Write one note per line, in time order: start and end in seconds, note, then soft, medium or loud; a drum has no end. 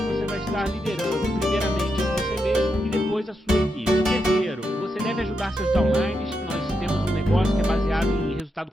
0.00 0.60 G1 medium
0.00 0.27 G4 medium
0.00 0.26 A#4 medium
0.08 0.46 D3 medium
0.08 0.46 F3 medium
0.08 0.47 A#3 medium
0.08 0.47 D4 medium
0.08 0.47 G4 medium
0.08 high conga soft
0.28 0.65 F4 medium
0.28 high conga soft
0.47 0.84 F3 soft
0.47 0.84 A#3 medium
0.47 0.85 D4 soft
0.47 0.85 G4 medium
0.47 high conga medium
0.66 1.19 D2 medium
0.66 1.03 D4 medium
0.85 0.98 A#4 medium
0.85 muted nylon-string guitar stroke medium
0.85 high conga soft
0.85 low conga medium
0.99 1.11 C5 loud
1.04 1.21 F3 medium
1.04 1.22 A#3 medium
1.04 1.22 D4 medium
1.04 1.41 F4 medium
1.04 1.22 G4 medium
1.04 high conga soft
1.12 1.23 A#4 medium
1.22 2.11 C2 loud
1.22 1.41 F3 soft
1.22 1.41 A#3 medium
1.22 1.41 D4 medium
1.22 1.40 G4 medium
1.22 1.42 A4 medium
1.22 high conga medium
1.41 1.60 F3 medium
1.41 1.60 A#3 medium
1.41 1.60 D4 medium
1.41 1.60 G4 medium
1.41 1.60 D5 medium
1.41 1.60 D5 loud
1.41 high conga medium
1.60 1.97 C3 medium
1.60 1.97 D#3 medium
1.60 1.97 G3 medium
1.60 1.97 D4 medium
1.60 1.98 D4 medium
1.60 1.98 G4 medium
1.60 1.79 D#5 loud
1.60 high conga soft
1.79 1.98 D5 medium
1.79 high conga soft
1.98 2.35 D#3 soft
1.98 2.35 G3 soft
1.98 2.35 D4 medium
1.98 2.17 G4 medium
1.98 2.35 G4 medium
1.98 2.17 C5 medium
1.98 high conga medium
2.17 2.70 C2 medium
2.17 2.36 A#4 loud
2.17 2.54 C5 medium
2.17 high conga soft
2.36 2.55 A4 medium
2.36 muted nylon-string guitar stroke medium
2.36 high conga soft
2.54 2.72 D#3 medium
2.54 2.73 G3 medium
2.54 2.91 D4 medium
2.54 2.73 D4 medium
2.54 2.73 G4 medium
2.54 2.66 C5 medium
2.54 high conga soft
2.73 3.09 D2 medium
2.73 2.92 D#3 medium
2.73 2.92 G3 medium
2.73 2.92 D4 medium
2.73 2.91 G4 medium
2.73 high conga medium
2.92 3.12 D#3 medium
2.92 3.11 G3 medium
2.92 3.11 D4 medium
2.92 3.11 G4 medium
2.92 3.11 A4 medium
2.92 high conga medium
3.49 3.63 D2 loud
3.49 3.61 F#3 medium
3.49 3.61 A3 medium
3.49 3.61 D4 loud
3.49 3.61 F#4 medium
3.49 3.61 F#4 loud
3.49 3.61 A4 medium
3.49 3.61 D5 medium
3.49 high conga medium
3.86 4.01 D2 loud
3.86 3.99 F#3 medium
3.86 3.99 A3 loud
3.86 3.99 D4 loud
3.86 3.99 D4 medium
3.86 3.99 F#4 medium
3.86 3.99 F#4 loud
3.86 3.99 A4 medium
3.86 3.99 D5 medium
3.86 high conga loud
4.05 4.20 D2 loud
4.05 4.18 F#3 loud
4.05 4.18 A3 loud
4.05 4.18 D4 medium
4.05 4.18 D4 loud
4.05 4.18 F#4 medium
4.05 4.18 A4 medium
4.05 4.18 D5 loud
4.05 high conga medium
4.24 4.39 D2 loud
4.24 4.37 F#3 loud
4.24 4.37 A3 loud
4.24 4.37 D4 loud
4.24 4.37 D4 medium
4.24 4.37 F#4 loud
4.24 4.37 A4 medium
4.24 4.37 A4 loud
4.24 4.37 D5 medium
4.24 high conga loud
4.62 4.80 D3 medium
4.62 4.81 F3 medium
4.62 4.81 A#3 medium
4.62 4.99 D4 medium
4.62 4.81 D4 medium
4.62 4.79 G4 medium
4.62 high conga soft
4.81 5.00 A#3 soft
4.81 5.00 D4 soft
4.81 4.99 G4 soft
4.81 high conga soft
4.99 5.18 D3 medium
4.99 5.18 F3 medium
4.99 5.19 A#3 medium
4.99 5.19 D4 medium
4.99 5.37 F4 medium
4.99 5.18 G4 medium
4.99 high conga medium
5.19 5.71 C2 medium
5.19 5.38 A#3 soft
5.19 5.38 D4 medium
5.19 5.37 G4 medium
5.19 high conga soft
5.37 5.56 D#5 medium
5.37 muted nylon-string guitar stroke medium
5.37 high conga soft
5.56 5.93 C5 medium
5.56 high conga soft
5.75 6.64 D2 loud
5.75 5.93 C3 medium
5.75 5.94 D#3 medium
5.75 5.94 G3 medium
5.75 5.93 C4 medium
5.75 5.92 G4 medium
5.75 high conga medium
5.94 6.13 G3 soft
5.94 6.13 C4 medium
5.94 6.31 D4 medium
5.94 6.12 G4 medium
5.94 high conga medium
6.12 6.31 D3 medium
6.12 6.31 A3 medium
6.12 6.31 C4 medium
6.12 6.30 F#4 medium
6.12 high conga soft
6.31 6.50 A3 soft
6.31 6.50 C4 soft
6.31 6.50 F#4 soft
6.31 6.50 F#4 medium
6.31 high conga soft
6.50 6.69 D3 medium
6.50 6.69 A3 medium
6.50 6.69 C4 medium
6.50 6.69 D4 medium
6.50 6.68 F#4 medium
6.50 high conga medium
6.69 7.22 G1 loud
6.69 6.89 A3 soft
6.69 6.88 C4 soft
6.69 6.88 F#4 medium
6.69 6.88 G4 medium
6.88 7.07 D4 medium
6.88 muted nylon-string guitar stroke medium
6.88 high conga soft
6.88 low conga medium
7.07 7.44 F4 medium
7.07 high conga soft
7.07 low conga medium
7.26 8.14 G1 loud
7.26 7.44 D3 medium
7.26 7.44 F3 medium
7.26 7.45 A#3 medium
7.26 7.44 D4 medium
7.26 7.44 G4 medium
7.26 high conga medium
7.45 7.63 A#3 soft
7.45 7.63 D4 medium
7.45 7.63 G4 medium
7.45 7.63 D5 medium
7.45 high conga medium
7.64 7.82 D3 medium
7.64 7.82 F3 medium
7.64 7.82 A#3 medium
7.64 8.01 D4 medium
7.64 7.82 D4 medium
7.64 7.81 G4 medium
7.64 high conga soft
7.82 8.01 A#3 soft
7.82 8.01 D4 soft
7.82 8.01 G4 medium
7.82 high conga soft
8.01 8.19 D3 medium
8.01 8.20 F3 medium
8.01 8.20 A#3 medium
8.01 8.20 D4 medium
8.01 8.38 F4 medium
8.01 8.19 G4 medium
8.01 high conga medium
8.20 8.40 C2 medium
8.20 8.39 A#3 soft
8.20 8.39 D4 medium
8.20 8.38 G4 medium
8.20 high conga soft